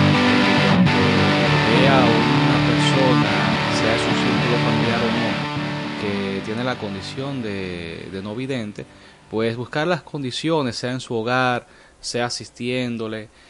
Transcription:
Already playing: distorted electric guitar G2 D3 G3 B3 D4
0.12 distorted electric guitar G3 B3 D4
0.42 distorted electric guitar G3 B3 D4
0.57 distorted electric guitar D3 G3 B3 D4
0.71 muted distorted electric guitar stroke
0.87 distorted electric guitar G2 D3 G3 B3 D4
1.01 distorted electric guitar B3 D4
1.05 distorted electric guitar G3
1.14 distorted electric guitar D3 G3 B3
1.18 distorted electric guitar D4
1.44 distorted electric guitar D3 F#3 A3 D4
1.73 distorted electric guitar D3 F#3 A3 D4
2.02 distorted electric guitar D3 F#3 A3 D4
2.19 distorted electric guitar F#3 A3 D4
2.48 distorted electric guitar A3 D4
2.52 distorted electric guitar F#3
2.78 distorted electric guitar F#3 A3 D4
2.93 distorted electric guitar D3 F#3 A3 D4
3.09 muted distorted electric guitar stroke
3.23 distorted electric guitar D3 F#3 A3 D4
3.38 distorted electric guitar F#3 A3 D4
3.53 distorted electric guitar D3 F#3 A3 D4
3.80 distorted electric guitar D3 F#3 A3 D4
4.10 distorted electric guitar D3 F#3 A3 D4
4.39 distorted electric guitar D3 F#3 A3 D4
4.54 distorted electric guitar F#3 A3 D4
4.83 distorted electric guitar A3 D4
4.88 distorted electric guitar F#3
5.13 distorted electric guitar F#3 A3 D4
5.29 distorted electric guitar D3 F#3 A3 D4
5.43 muted distorted electric guitar stroke
5.56 distorted electric guitar D3 F#3 A3
5.61 distorted electric guitar D4
5.70 distorted electric guitar F#3 A3 D4
5.84 distorted electric guitar D3 F#3 A3 D4
6.12 distorted electric guitar G2 D3 G3 B3 D4
6.43 distorted electric guitar D3 G3 B3 D4
6.71 distorted electric guitar G2 D3 G3 B3 D4
6.87 distorted electric guitar G3 B3 D4
7.16 distorted electric guitar B3 D4
7.20 distorted electric guitar G3
7.46 distorted electric guitar B3 D4
7.50 distorted electric guitar G3
7.59 distorted electric guitar D3 G3 B3 D4
7.75 muted distorted electric guitar stroke
7.89 distorted electric guitar G2 D3 G3 B3 D4
8.04 distorted electric guitar G3 B3 D4
8.19 distorted electric guitar D3 G3 B3 D4
8.47 distorted electric guitar G2 D3 G3 B3 D4
8.77 distorted electric guitar D3 G3 B3 D4
9.06 distorted electric guitar G2 D3 G3 B3 D4
9.20 distorted electric guitar B3 D4
9.24 distorted electric guitar G3
9.50 distorted electric guitar B3 D4
9.54 distorted electric guitar G3
9.79 distorted electric guitar G3 B3 D4
9.94 distorted electric guitar D3 G3 B3 D4
10.10 muted distorted electric guitar stroke
10.24 distorted electric guitar G2 D3 G3 B3 D4
10.39 distorted electric guitar G3 B3 D4
10.54 distorted electric guitar D3 G3 B3 D4

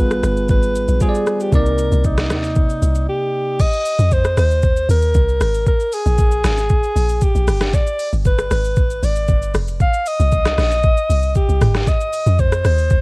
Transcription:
Already playing: log drum bass G#1, tine electric piano G3 B3 F4 G#4
0.00 alto saxophone B4
0.11 cross-stick, shaker
0.23 log drum bass G1, cross-stick, shaker
0.37 shaker
0.49 log drum bass G#1, alto saxophone B4, kick, shaker
0.63 shaker
0.76 shaker
0.88 log drum bass A#1, shaker
1.01 tine electric piano G3 F4 G#4 C5, alto saxophone G#4, kick, shaker
1.09 tine electric piano D5
1.15 shaker
1.27 cross-stick, shaker
1.40 alto saxophone G4, shaker
1.52 log drum bass C2, tine electric piano C3 A#3 D#4 D5, alto saxophone A#4, kick, shaker
1.66 shaker
1.78 shaker
1.92 log drum bass C2, shaker
2.04 alto saxophone D#4, kick, shaker
2.18 cross-stick, snare, shaker
2.30 log drum bass D#2, cross-stick, snare, shaker
2.44 shaker
2.56 kick, shaker
2.70 shaker
2.82 log drum bass C2, shaker
2.95 shaker
3.09 alto saxophone G4
3.60 alto saxophone D#5, kick, crash, shaker
3.73 shaker
3.85 open hi-hat, shaker
3.99 log drum bass F2, shaker
4.11 alto saxophone C5, kick, shaker
4.25 cross-stick, shaker
4.37 log drum bass D#2, alto saxophone C5, cross-stick, open hi-hat, shaker
4.51 shaker
4.63 kick, shaker
4.77 shaker
4.89 log drum bass D#2, alto saxophone A#4, open hi-hat, shaker
5.02 shaker
5.15 log drum bass C2, kick, shaker
5.29 shaker
5.41 log drum bass G#1, cross-stick, open hi-hat, shaker
5.54 shaker
5.67 alto saxophone A#4, kick, shaker
5.80 shaker
5.92 alto saxophone G#4, open hi-hat, shaker
6.06 log drum bass A#1, shaker
6.18 kick, shaker
6.32 shaker
6.44 log drum bass G#1, cross-stick, snare, open hi-hat, shaker
6.58 shaker
6.69 kick, shaker
6.83 shaker
6.96 log drum bass A#1, open hi-hat, shaker
7.09 shaker
7.21 alto saxophone G4, kick, shaker
7.35 log drum bass A#1, shaker
7.48 log drum bass G1, cross-stick, open hi-hat, shaker
7.61 cross-stick, snare, shaker
7.73 alto saxophone D5, kick, shaker
7.87 shaker
7.99 open hi-hat, shaker
8.13 log drum bass G1, shaker
8.25 alto saxophone B4, kick, shaker
8.38 cross-stick, shaker
8.51 log drum bass G#1, alto saxophone B4, cross-stick, open hi-hat, shaker
8.64 shaker
8.76 kick, shaker
8.90 shaker
9.03 log drum bass G#1, alto saxophone D5, open hi-hat, shaker
9.16 shaker
9.28 log drum bass G1, kick, shaker
9.42 shaker
9.55 log drum bass F1, cross-stick, open hi-hat, shaker
9.68 shaker
9.80 alto saxophone F5, kick, shaker
9.94 shaker
10.06 alto saxophone D#5, open hi-hat, shaker
10.20 log drum bass C2, shaker
10.32 kick, shaker
10.45 cross-stick, snare, shaker
10.58 log drum bass A#1, cross-stick, snare, open hi-hat, shaker
10.71 shaker
10.83 kick, shaker
10.97 shaker
11.10 log drum bass C2, open hi-hat, shaker
11.23 shaker
11.35 alto saxophone G4, kick, shaker
11.49 log drum bass C2, shaker
11.61 log drum bass G1, cross-stick, mid tom, open hi-hat, shaker
11.75 cross-stick, snare, shaker
11.87 alto saxophone D#5, kick, shaker
12.01 shaker
12.13 open hi-hat, shaker
12.27 log drum bass F2, shaker
12.39 alto saxophone C5, kick, shaker
12.52 cross-stick, shaker
12.65 log drum bass D#2, alto saxophone C5, cross-stick, open hi-hat, shaker
12.78 shaker
12.90 kick, shaker

